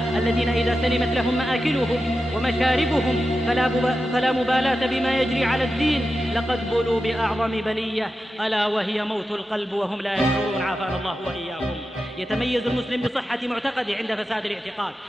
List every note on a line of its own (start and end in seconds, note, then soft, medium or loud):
0.00 1.56 D#2 medium
0.00 1.56 A#3 medium
0.00 1.56 F#4 medium
0.00 1.56 F5 medium
1.60 4.41 D#2 medium
1.60 4.42 D#2 medium
1.60 4.42 A#3 medium
1.60 4.41 F#4 medium
1.60 4.42 F5 medium
4.45 7.27 D#2 soft
4.45 7.27 A#3 medium
4.45 7.27 F#4 soft
4.45 7.27 F5 soft
10.17 10.50 C2 medium
10.17 10.50 C3 medium
10.17 10.50 C4 medium
10.17 10.50 G4 medium
10.17 10.50 D#5 medium
10.53 10.61 C2 soft
10.53 10.61 C3 soft
10.53 10.61 C4 soft
10.53 10.61 G4 soft
10.53 10.61 D#5 soft
10.89 10.97 C2 soft
10.89 10.97 C3 soft
10.89 10.97 C4 soft
10.89 10.97 G4 soft
10.89 10.98 D#5 soft
11.24 11.33 C2 soft
11.24 11.33 C3 soft
11.24 11.32 C4 soft
11.24 11.32 G4 soft
11.24 11.33 D#5 soft
11.60 11.69 C2 soft
11.60 11.68 C3 soft
11.60 11.68 C4 soft
11.60 11.68 G4 soft
11.60 11.69 D#5 soft
11.95 12.04 C2 soft
11.95 12.04 C3 soft
11.95 12.04 C4 soft
11.95 12.03 G4 soft
11.95 12.04 D#5 soft
12.31 12.41 C2 soft
12.31 12.39 C3 soft
12.31 12.39 C4 soft
12.31 12.39 G4 soft
12.31 12.40 D#5 soft
12.66 12.76 C2 soft
12.66 12.75 C3 soft
12.66 12.74 C4 soft
12.66 12.75 G4 soft
12.66 12.76 D#5 soft
13.02 13.07 C2 soft
13.02 13.07 C3 medium
13.02 13.07 C4 soft
13.02 13.07 G4 soft
13.02 13.07 D#5 soft